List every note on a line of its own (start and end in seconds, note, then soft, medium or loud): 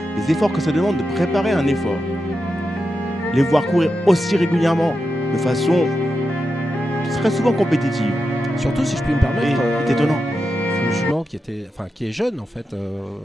0.00 3.62 F2 soft
0.00 1.00 G#3 soft
0.00 2.34 C4 soft
0.00 0.54 G#4 medium
0.53 2.34 G4 soft
0.99 1.43 A#3 soft
1.44 1.89 G#3 soft
1.88 3.68 G3 soft
2.32 3.68 A#3 soft
2.32 2.78 F4 soft
2.76 3.21 G#4 soft
3.22 3.68 A#4 medium
3.66 4.99 G#2 soft
3.66 4.96 F3 soft
3.66 4.96 G#3 soft
3.66 4.10 C5 medium
4.10 4.55 A#4 medium
4.54 4.98 G#4 soft
4.96 10.32 A#2 soft
4.96 7.64 D#3 soft
4.96 7.63 C4 soft
4.96 6.30 G4 medium
6.29 6.75 F4 soft
6.74 7.19 G#4 medium
7.18 7.62 G4 soft
7.61 10.35 C#3 soft
7.61 8.92 C#4 soft
7.61 8.52 F4 soft
8.50 8.97 D#4 medium
8.93 9.38 A#3 soft
8.93 10.34 F4 medium
9.40 9.88 A#3 soft
9.86 10.35 C#4 soft
10.33 11.12 G#2 soft
10.33 11.12 F3 soft
10.33 11.12 C4 soft
10.33 11.12 A#4 medium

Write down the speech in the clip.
les efforts que ça demande de préparer un effort, les voir courir aussi régulièrement, de façon très souvent compétitive, Surtout si je puis me permettre. euh, est étonnant. C'est une jument qui était, enfin, qui est jeune en fait, euh,